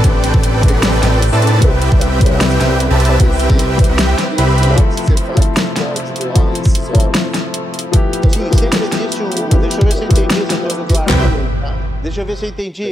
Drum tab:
HH |x---x---x---xx--x---x---x---xx--|x---x---x---xx--x---x---x---xx--|x---x---x---xx--x---x---x---xx--|x---x---x---xx--x---x---x---xx--|
CP |--------------------------------|--------------------------------|--------------------------------|--------------------------------|
SD |----------------o---o-----------|----------------o---o-----------|----------------o---o-----------|----------------o---o-----------|
BD |o-----o-----o-------------------|o-----o-----o-------------------|o-----o-----o-------------------|o-----o-----o-------------------|

HH |x---x---x---xx--x---x---x---xx--|x---x---x---xx--x---x---x---xx--|x---x---x---xx--x---x---x---xx--|--------------------------------|
CP |--------------------------------|--------------------------------|--------------------------------|x-------------------------------|
SD |----------------o---o-----------|----------------o---o-----------|----------------o---o-----------|o-------------------------------|
BD |o-----o-----o-------------------|o-----o-----o-------------------|o-----o-----o---------------o---|--------------------------------|